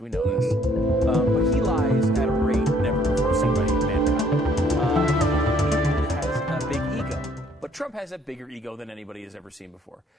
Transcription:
0.12 2.13 A1 medium
0.12 0.19 A1 medium
0.12 2.16 A2 medium
0.12 0.65 B4 loud
0.12 8.27 G5 medium
0.12 closed hi-hat medium
0.25 0.29 G2 medium
0.25 2.97 E4 medium
0.33 4.19 A3 medium
0.38 0.48 C3 medium
0.43 2.97 C4 medium
0.50 0.60 A2 medium
0.50 closed hi-hat soft
0.63 0.70 D2 medium
0.63 1.14 C5 loud
0.63 closed hi-hat medium
0.76 0.86 A1 medium
0.76 low woodblock soft
0.89 0.93 E2 medium
0.95 2.97 B4 medium
1.01 1.08 D2 medium
1.01 closed hi-hat soft
1.14 1.18 E3 medium
1.14 1.67 B4 loud
1.14 closed hi-hat medium
1.27 1.33 A2 medium
1.40 1.46 A1 medium
1.52 1.59 C2 loud
1.52 closed hi-hat soft
1.65 1.72 A1 medium
1.65 2.03 A4 loud
1.65 closed hi-hat medium
1.65 low woodblock soft
1.78 1.82 G2 medium
1.78 closed hi-hat soft
1.90 2.00 C3 medium
2.03 2.13 A2 medium
2.03 closed hi-hat soft
2.15 4.17 G1 medium
2.15 2.22 C2 medium
2.15 2.69 G4 loud
2.15 closed hi-hat medium
2.26 2.38 G1 medium
2.26 8.26 D4 medium
2.26 4.84 G4 medium
2.41 2.45 D2 medium
2.53 2.60 C2 medium
2.53 closed hi-hat medium
2.53 low woodblock soft
2.66 2.70 D3 medium
2.66 3.17 B4 loud
2.66 closed hi-hat medium
2.79 2.86 G2 medium
2.92 2.99 G1 medium
3.05 3.11 B1 medium
3.05 closed hi-hat soft
3.17 3.24 G1 medium
3.17 3.70 C5 loud
3.17 closed hi-hat medium
3.30 3.34 F2 medium
3.43 3.53 B2 medium
3.43 low woodblock soft
3.56 3.65 G2 medium
3.56 closed hi-hat soft
3.68 3.75 C2 medium
3.68 4.07 B4 medium
3.68 closed hi-hat medium
3.81 3.91 G1 medium
3.81 closed hi-hat soft
3.94 3.98 D2 medium
4.06 4.13 C2 loud
4.06 closed hi-hat soft
4.19 6.20 D2 medium
4.19 6.22 D3 medium
4.19 4.23 A3 medium
4.19 closed hi-hat medium
4.29 4.38 D3 medium
4.29 8.26 E4 medium
4.29 low woodblock soft
4.45 4.51 D2 loud
4.45 6.22 F4 medium
4.52 7.04 A4 medium
4.57 4.64 F2 medium
4.57 closed hi-hat medium
4.70 4.77 D2 medium
4.70 closed hi-hat medium
4.83 4.87 C3 medium
4.96 5.05 F3 medium
4.96 5.22 E5 loud
5.08 5.18 D3 medium
5.08 closed hi-hat soft
5.21 5.27 G2 medium
5.21 5.71 D5 loud
5.21 closed hi-hat medium
5.21 low woodblock soft
5.33 5.43 D2 medium
5.46 5.50 A2 medium
5.59 5.65 G2 loud
5.59 closed hi-hat soft
5.71 5.75 A3 medium
5.71 6.07 D5 loud
5.71 closed hi-hat medium
5.84 5.91 D3 medium
5.84 closed hi-hat soft
5.97 6.04 D2 loud
6.09 6.16 F2 loud
6.09 closed hi-hat soft
6.09 low woodblock soft
6.22 6.29 C2 medium
6.22 8.23 C2 medium
6.22 8.26 C3 medium
6.22 6.57 C5 medium
6.22 closed hi-hat medium
6.35 6.39 B2 medium
6.41 8.26 C4 medium
6.48 6.58 E3 medium
6.57 6.70 C3 medium
6.57 6.75 B4 medium
6.57 closed hi-hat medium
6.69 8.26 G4 medium
6.73 6.80 E2 medium
6.73 7.00 D5 loud
6.73 closed hi-hat medium
6.86 6.96 C2 medium
6.98 7.03 G2 medium
6.98 8.00 E5 loud
6.98 low woodblock soft
7.11 7.18 E2 medium
7.11 closed hi-hat medium
7.24 7.28 G3 medium
7.24 closed hi-hat medium
7.37 7.44 C3 medium
7.37 closed hi-hat soft
7.49 7.59 E2 loud
7.62 7.72 E3 medium
7.62 closed hi-hat medium
7.75 7.82 E3 loud
7.75 closed hi-hat medium
7.88 7.94 B2 medium
7.88 closed hi-hat soft
7.88 low woodblock soft
8.01 8.05 E2 medium
8.13 8.23 C2 medium
8.13 closed hi-hat soft

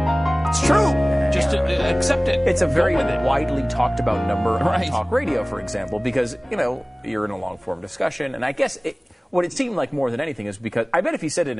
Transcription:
0.00 0.61 D#2 medium
0.00 0.67 G#2 medium
0.00 0.67 C4 medium
0.00 0.66 F#4 medium
0.00 0.64 G#4 medium
0.00 0.65 A#4 medium
0.00 0.67 B4 medium
0.00 0.48 C5 medium
0.00 0.65 D#5 medium
0.00 0.08 F5 medium
0.00 0.66 G#5 medium
0.06 0.25 F5 medium
0.06 0.25 A#5 medium
0.25 0.44 F#5 medium
0.25 0.44 C6 medium
0.45 0.82 A#5 medium
0.45 0.82 D#6 medium
0.62 1.76 C#2 loud
0.62 1.76 C#3 medium
0.62 1.59 C#4 medium
0.62 1.60 F4 medium
0.62 1.60 G#4 medium
0.62 1.60 A#4 medium
0.62 1.60 D#5 medium
0.62 1.43 D#5 medium
1.43 1.49 D#5 medium
1.48 1.83 C#5 medium
1.78 2.92 F1 medium
1.78 2.75 C4 medium
1.78 2.75 F4 medium
1.78 2.76 F#4 medium
1.78 2.76 A4 medium
1.78 2.60 C5 medium
1.78 2.76 D#5 medium
2.58 3.76 D#5 loud
2.94 4.08 A#1 loud
2.94 4.08 A#2 medium
2.94 3.91 D3 medium
2.94 3.91 F4 medium
2.94 3.92 G#4 medium
2.94 3.92 A#4 medium
2.94 3.92 F5 medium
3.75 4.13 F5 medium
4.10 5.24 F2 medium
4.10 5.07 D4 medium
4.10 5.07 F4 medium
4.10 5.07 G#4 medium
4.10 5.08 A#4 medium
4.10 4.96 F5 loud
4.10 5.08 G#5 medium
5.25 6.40 A#1 loud
5.25 6.40 A#2 medium
5.25 6.23 C#4 medium
5.25 6.23 F4 medium
5.25 6.23 G4 medium
5.25 6.24 A#4 medium
5.25 6.24 D#5 medium
5.29 6.47 D#5 loud
6.43 7.56 C2 medium
6.43 7.57 C3 medium
6.43 7.39 C4 medium
6.43 7.40 D#4 medium
6.43 7.40 F#4 medium
6.43 7.40 A#4 medium
6.43 6.52 C#5 medium
6.43 7.24 F#5 loud
6.52 7.44 D#5 medium
7.23 7.64 F5 loud
7.59 8.72 G#1 loud
7.59 8.73 G#2 medium
7.59 8.56 F4 medium
7.59 8.57 G#4 medium
7.59 8.57 C#5 medium
7.59 8.78 C#5 medium
8.75 9.89 G#1 loud
8.75 9.89 G#2 medium
8.75 9.72 A#3 medium
8.75 9.73 D#4 medium
8.75 9.73 F#4 medium
8.75 9.73 G#4 medium
8.75 9.74 C#5 medium
9.15 9.34 D#5 medium
9.35 9.53 F#5 medium
9.54 9.90 G#5 medium

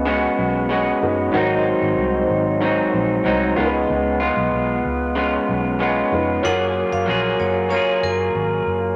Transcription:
0.00 0.26 C#2 medium
0.00 0.97 D#4 medium
0.00 0.98 F#4 medium
0.00 0.99 G#4 medium
0.00 1.00 B4 medium
0.05 0.68 C#3 medium
0.05 0.70 G#3 medium
0.05 0.71 B3 medium
0.05 0.72 F#4 medium
0.39 0.90 B1 medium
0.69 1.34 C#3 medium
0.69 1.34 G#3 medium
0.69 1.35 B3 medium
0.69 1.37 F#4 medium
1.01 1.28 F#1 medium
1.01 1.29 D#4 medium
1.01 1.31 F#4 medium
1.01 1.35 G#4 medium
1.01 1.35 B4 medium
1.31 1.72 G#1 loud
1.31 2.59 G#2 medium
1.31 2.61 F#3 medium
1.31 3.51 D#4 medium
1.31 3.52 F#4 medium
1.31 3.53 A#4 medium
1.35 2.62 C4 medium
1.35 2.63 D#4 loud
1.35 3.54 C5 medium
1.82 1.95 G#1 medium
1.97 2.23 C2 medium
2.30 2.81 G#1 medium
2.61 3.23 G#2 medium
2.61 3.24 F#3 medium
2.61 3.25 C4 medium
2.61 3.26 D#4 medium
2.94 3.19 A#1 medium
3.24 3.51 C2 loud
3.24 3.57 G#2 medium
3.24 3.57 F#3 medium
3.24 3.56 C4 medium
3.24 3.56 D#4 medium
3.55 3.83 C#2 medium
3.55 4.22 C#3 medium
3.55 4.22 G#3 medium
3.55 4.21 B3 medium
3.55 6.07 D#4 medium
3.55 6.08 F4 medium
3.55 4.19 F4 medium
3.55 6.08 G#4 medium
3.60 3.65 A#4 medium
3.66 6.12 B4 medium
3.90 4.28 C#2 loud
4.20 5.16 G#3 soft
4.20 5.16 B3 medium
4.20 5.18 F4 medium
4.37 4.50 B1 loud
4.53 4.78 B1 medium
4.85 5.36 C#2 medium
5.15 5.78 C#3 medium
5.15 5.80 G#3 medium
5.15 5.80 B3 medium
5.15 5.82 F4 medium
5.49 6.00 B1 medium
5.79 6.43 C#3 medium
5.79 6.43 G#3 medium
5.79 6.44 B3 medium
5.79 6.44 F4 medium
6.12 6.37 F1 medium
6.12 6.44 D#4 medium
6.12 6.42 F4 medium
6.12 6.44 G#4 medium
6.12 6.45 B4 medium
6.42 6.82 F#1 loud
6.42 7.06 F#3 medium
6.42 7.07 A#3 medium
6.42 8.94 C#4 medium
6.42 8.94 F4 medium
6.42 7.07 F4 medium
6.42 8.95 G#4 medium
6.42 7.08 G#4 medium
6.42 6.60 F#5 medium
6.47 8.96 A#4 medium
6.92 7.05 F#1 medium
6.92 7.07 F5 medium
7.06 7.33 A#1 medium
7.06 7.69 F#3 medium
7.06 7.71 A#3 medium
7.06 7.72 F4 medium
7.06 7.72 G#4 medium
7.39 7.78 F#1 medium
7.39 7.69 C#5 medium
7.69 8.96 F#3 medium
7.69 8.96 A#3 medium
7.69 8.01 C#5 medium
7.74 8.96 F4 medium
7.74 8.96 G#4 medium
8.03 8.28 F#1 loud
8.03 8.18 A#4 medium
8.35 8.60 G#1 medium
8.66 8.92 F#1 medium

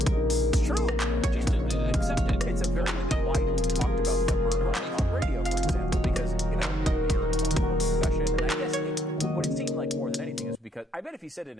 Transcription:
0.00 1.90 A#2 medium
0.00 1.41 C#3 medium
0.00 0.04 A#3 medium
0.00 1.90 A#3 medium
0.00 1.96 C#4 medium
0.00 1.96 G#4 medium
0.00 0.77 C5 medium
0.00 closed hi-hat medium
0.04 0.51 A#1 loud
0.04 1.45 C3 medium
0.04 1.43 A#3 medium
0.04 0.53 A#4 loud
0.04 kick loud
0.04 closed hi-hat medium
0.12 1.47 D#4 medium
0.29 2.57 G#4 medium
0.29 open hi-hat medium
0.53 1.21 A#1 loud
0.53 2.66 A#4 medium
0.53 kick loud
0.53 closed hi-hat medium
0.77 1.07 C5 medium
0.77 closed hi-hat medium
0.88 cross-stick loud
1.00 2.17 C#5 medium
1.00 clap loud
1.00 closed hi-hat medium
1.24 1.46 A#1 loud
1.24 1.46 C#5 medium
1.24 kick medium
1.24 closed hi-hat medium
1.44 1.72 A#1 loud
1.44 1.92 C#3 soft
1.44 1.93 A#3 soft
1.44 1.94 C4 soft
1.44 kick loud
1.44 closed hi-hat medium
1.50 1.95 F4 medium
1.70 1.93 G#1 loud
1.70 3.48 D#5 medium
1.70 closed hi-hat medium
1.89 3.74 C3 medium
1.89 3.77 F3 medium
1.94 2.16 F1 loud
1.94 5.65 F3 medium
1.94 3.79 G#3 medium
1.94 5.65 F4 medium
1.94 5.65 G#4 medium
1.94 3.60 F5 medium
1.94 kick loud
1.94 closed hi-hat medium
2.00 3.81 F4 medium
2.17 3.07 F1 loud
2.17 2.94 C#5 medium
2.17 kick loud
2.17 closed hi-hat medium
2.29 kick medium
2.41 cross-stick medium
2.41 closed hi-hat medium
2.64 closed hi-hat medium
2.88 3.34 C5 medium
2.88 clap loud
2.88 closed hi-hat medium
3.11 3.34 F1 loud
3.11 3.81 A#4 medium
3.11 3.34 D#5 medium
3.11 kick loud
3.11 closed hi-hat medium
3.35 3.59 F1 loud
3.35 4.52 C5 medium
3.35 kick loud
3.35 closed hi-hat medium
3.58 3.80 D#1 loud
3.58 closed hi-hat soft
3.64 closed hi-hat medium
3.70 closed hi-hat medium
3.76 5.62 C3 medium
3.76 5.64 F3 medium
3.76 closed hi-hat medium
3.81 4.26 F1 loud
3.81 5.66 G#3 medium
3.81 4.28 A#4 loud
3.81 kick loud
3.81 closed hi-hat medium
3.87 5.68 F4 medium
4.05 6.32 G#4 medium
4.05 open hi-hat medium
4.28 4.73 F1 loud
4.28 6.41 A#4 medium
4.28 kick loud
4.28 cross-stick medium
4.28 closed hi-hat medium
4.52 5.98 C5 medium
4.52 closed hi-hat medium
4.75 5.69 D#5 medium
4.75 clap loud
4.75 closed hi-hat medium
4.98 5.21 F2 loud
4.98 kick medium
4.98 closed hi-hat medium
5.22 5.67 F1 loud
5.22 5.44 F5 medium
5.22 kick loud
5.22 closed hi-hat medium
5.45 7.11 F5 medium
5.45 5.68 F5 medium
5.45 closed hi-hat soft
5.51 closed hi-hat medium
5.57 closed hi-hat medium
5.63 7.49 D#3 medium
5.63 closed hi-hat medium
5.67 5.91 D#1 loud
5.67 9.40 D#3 medium
5.67 7.52 F#3 medium
5.67 7.54 A#3 medium
5.67 9.40 D#4 medium
5.67 9.40 F#4 medium
5.67 9.40 A#4 loud
5.67 7.48 D#5 medium
5.67 kick loud
5.67 closed hi-hat medium
5.75 7.56 F#4 medium
5.92 6.04 D#1 loud
5.92 6.69 C#5 medium
5.92 kick medium
5.92 closed hi-hat medium
6.04 6.64 D#1 loud
6.04 kick medium
6.16 cross-stick medium
6.16 closed hi-hat medium
6.39 closed hi-hat medium
6.63 6.85 F#1 loud
6.63 7.10 C5 medium
6.63 clap loud
6.63 closed hi-hat medium
6.86 7.09 D#1 loud
6.86 7.56 A#4 medium
6.86 7.09 D#5 medium
6.86 kick medium
6.86 closed hi-hat medium
7.10 7.55 D#1 loud
7.10 8.26 C5 medium
7.10 kick loud
7.10 closed hi-hat medium
7.33 closed hi-hat soft
7.39 closed hi-hat medium
7.45 closed hi-hat medium
7.51 9.14 D#3 medium
7.51 9.16 F#3 medium
7.51 closed hi-hat medium
7.56 8.01 D#1 loud
7.56 9.18 A#3 medium
7.56 8.03 A#4 loud
7.56 kick loud
7.56 closed hi-hat medium
7.62 9.20 F#4 medium
7.80 10.07 G#4 medium
7.80 open hi-hat medium
8.03 8.48 D#1 loud
8.03 9.44 A#4 medium
8.03 kick loud
8.03 closed hi-hat medium
8.27 8.56 C5 medium
8.27 closed hi-hat medium
8.38 cross-stick loud
8.50 9.67 C#5 medium
8.50 clap loud
8.50 closed hi-hat medium
8.73 8.96 C#5 medium
8.73 closed hi-hat medium
8.97 closed hi-hat medium
9.18 9.43 D#3 medium
9.18 9.44 F#3 soft
9.18 9.42 A#3 medium
9.18 10.55 D#5 medium
9.18 closed hi-hat medium
9.24 9.46 F#4 medium
9.38 10.55 C#3 medium
9.44 10.55 A#2 medium
9.44 10.55 A#3 medium
9.44 10.55 A#4 medium
9.44 10.55 C#5 medium
9.44 closed hi-hat medium
9.49 10.55 C#4 medium
9.67 10.44 C#5 medium
9.67 closed hi-hat medium
9.91 closed hi-hat medium
10.14 closed hi-hat medium
10.38 10.55 C5 medium
10.38 closed hi-hat medium

